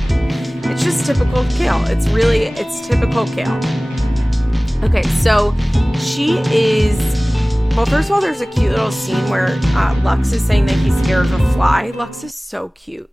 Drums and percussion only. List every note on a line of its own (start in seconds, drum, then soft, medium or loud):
0.09 kick loud
0.09 closed hi-hat medium
0.30 snare medium
0.45 closed hi-hat medium
0.63 closed hi-hat soft
0.80 snare loud
0.80 closed hi-hat medium
1.00 snare medium
1.15 kick medium
1.15 closed hi-hat medium
1.36 snare soft
1.50 open hi-hat medium
1.71 snare soft
1.86 closed hi-hat medium
2.06 snare medium
2.21 snare loud
2.21 closed hi-hat medium
2.56 closed hi-hat medium
2.92 kick loud
2.92 closed hi-hat medium
3.12 snare medium
3.27 closed hi-hat medium
3.45 closed hi-hat soft
3.62 snare loud
3.62 closed hi-hat medium
3.98 closed hi-hat medium
4.16 closed hi-hat soft
4.33 closed hi-hat medium
4.53 snare soft
4.68 closed hi-hat medium
4.86 kick loud
5.03 snare loud
5.03 closed hi-hat medium
5.22 kick medium
5.39 closed hi-hat medium
5.59 snare soft
5.74 kick loud
5.74 closed hi-hat medium
5.94 snare medium
6.09 closed hi-hat medium
6.28 closed hi-hat soft
6.44 snare loud
6.44 closed hi-hat medium
6.65 snare medium
6.80 kick medium
6.80 closed hi-hat medium
7.00 snare soft
7.15 open hi-hat medium
7.35 snare soft
7.50 closed hi-hat medium
7.71 snare medium
7.85 snare loud
7.85 closed hi-hat medium
8.21 closed hi-hat medium
8.56 kick loud
8.56 closed hi-hat medium
8.77 snare medium
8.92 open hi-hat medium
9.12 snare soft
9.27 closed hi-hat medium
9.47 snare soft
9.62 snare loud
9.62 closed hi-hat medium
10.33 closed hi-hat medium
10.52 kick loud
10.68 snare loud
10.68 closed hi-hat medium
10.87 kick medium
11.04 snare loud
11.04 closed hi-hat medium
11.24 snare soft
11.39 kick loud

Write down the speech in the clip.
It's just typical Kail. It's really it's typical Kail. Okay, so she is well, first of all, there's a cute little scene where uh, Lux is saying that he's scared of a fly. Lux is so cute.